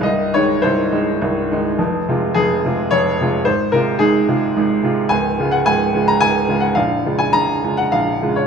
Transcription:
X:1
M:3/4
L:1/16
Q:1/4=107
K:Fm
V:1 name="Grand piano"
e2 d2 c8 | z4 A4 d4 | c2 B2 A8 | [K:Db] a3 g a3 b a3 g |
f3 a b3 g f3 d |]
V:2 name="Grand piano" clef=bass
[C,,,C,,]2 [E,A,E]2 [C,,,C,,]2 [E,A,E]2 [C,,,C,,]2 [E,A,E]2 | [F,,,F,,]2 [C,A,F]2 [F,,,F,,]2 [C,A,F]2 [F,,,F,,]2 [C,A,F]2 | [A,,,A,,]2 [C,A,F]2 [A,,,A,,]2 [C,A,F]2 [A,,,A,,]2 [C,A,F]2 | [K:Db] [D,,,D,,]2 [D,A,F]2 [D,,,D,,]2 [D,A,F]2 [D,,,D,,]2 [D,A,F]2 |
[B,,,,B,,,]2 [D,A,F]2 [B,,,,B,,,]2 [D,A,F]2 [B,,,,B,,,]2 [D,A,F]2 |]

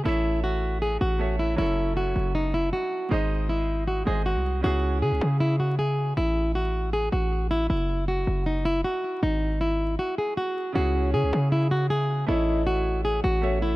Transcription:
X:1
M:4/4
L:1/16
Q:1/4=157
K:C#m
V:1 name="Soft synth lead"
z16 | z16 | z16 | z16 |
z16 | z16 | z16 | z2 c6 z8 |
d4 z8 c2 A2 |]
V:2 name="Grand piano"
[A,Ace]12 [A,Ace]4 | [F,CEA]16 | [G,G^Bd]8- [G,GBd]2 [G,GBd]6 | [C,CEG]16 |
z16 | z16 | z16 | [C,CEG]16 |
[A,EAc]12 [A,Ace]4 |]
V:3 name="Nylon-string guitar"
E4 F4 G2 F4 E2 | E4 F4 D2 E2 F4 | D4 E4 F2 G2 F4 | F4 G4 E2 F2 G4 |
E4 F4 G2 F4 E2 | E4 F4 D2 E2 F4 | D4 E4 F2 G2 F4 | F4 G4 E2 F2 G4 |
E4 F4 G2 F4 E2 |]
V:4 name="808-style bass" clef=bass
A,,,8- A,,,2 A,,,6 | F,,,6 F,,,6 z4 | G,,,8- G,,,2 G,,,3 ^B,,,3 | C,,4 C, C,, C,8- C,2 |
A,,,8- A,,,2 A,,,6 | F,,,6 F,,,6 z4 | G,,,8 z8 | C,,4 C, C,, C,8- C,2 |
A,,,8- A,,,2 A,,,6 |]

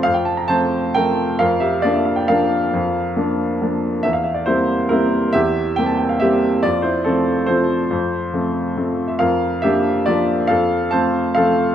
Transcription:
X:1
M:3/4
L:1/16
Q:1/4=138
K:F
V:1 name="Upright piano"
f g a b [ca]4 [Bg]4 | [Bf]2 [Ge]2 d e f g [Bf]4- | [Bf]8- [Bf]2 z2 | e f e d [Ec]4 [EB]4 |
[Ge]4 g a g f [Ge]4 | [Fd]2 [Ec]2 [CA]4 [Fc]4- | [Fc]8- [Fc]3 e | [Bf]4 [Ge]4 [Fd]4 |
[Af]4 [ca]4 [Af]4 |]
V:2 name="Upright piano"
F,,4 [F,A,C]4 [F,A,C]4 | F,,4 [F,B,D]4 [F,B,D]4 | F,,4 [F,B,D]4 [F,B,D]4 | E,,4 [G,B,C]4 [G,B,C]4 |
E,,4 [G,B,C]4 [G,B,C]4 | F,,4 [F,A,]4 [F,A,C]4 | F,,4 [F,A,C]4 [F,A,C]4 | F,,4 [F,B,D]4 [F,B,D]4 |
F,,4 [F,A,C]4 [F,A,C]4 |]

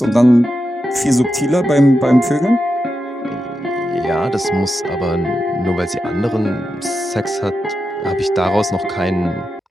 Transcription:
X:1
M:4/4
L:1/8
Q:1/4=75
K:Dblyd
V:1 name="Clean electric guitar"
D F G A G F F D | D F G A G F F E | D F G A G F F D |]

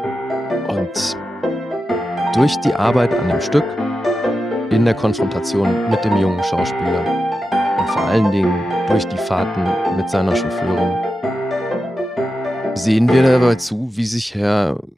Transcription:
X:1
M:4/4
L:1/16
Q:"Swing" 1/4=129
K:F
V:1 name="Honky-tonk piano"
[Bg]2 [Ge]2 [Fd]2 [Ec]4 z2 [Ec]2 [Ge]2 | [Af]2 g b a g [Af]2 d e [Fd]2 [Ge]2 [Af]2- | [Af]2 [Fd]2 [Fc]2 [CA]4 z6 | [Bf]2 [ca]2 [db]2 [Bg]4 [Af]2 [Bg]2 a f |
g a b d' [ec']2 [ca]4 [Bg]2 [Fc]2 [Ge]2 | [Af]2 [Bg]2 a g [Af]2 [Fd]2 f a [Bg]2 [Af]2 | [Ge]2 d B c e [Fd]2 [Ge]2 d f [Ge]4 | [F,,C,A,CFAf]2 z12 z2 |]
V:2 name="Honky-tonk piano" clef=bass
[C,,C,]4 [E,B,C]4 [G,,,G,,]4 [E,B,C]4 | [F,,F,]4 [F,A,C]4 [C,,C,]4 [_A,,,_A,,]4 | [A,,C]4 [B,,D]4 [D,F]4 [C,E]4 | [B,,,B,,]4 [F,B,D]4 [C,,C,]4 [E,B,C]4 |
[G,,,G,,]4 [E,B,C]4 [F,,F,]4 [F,A,C]4 | [A,,,A,,]4 [F,A,C]4 [B,,,B,,]4 [F,A,D]4 | [C,,C,]4 [F,G,B,]4 [C,,C,]4 [G,B,D]4 | z16 |]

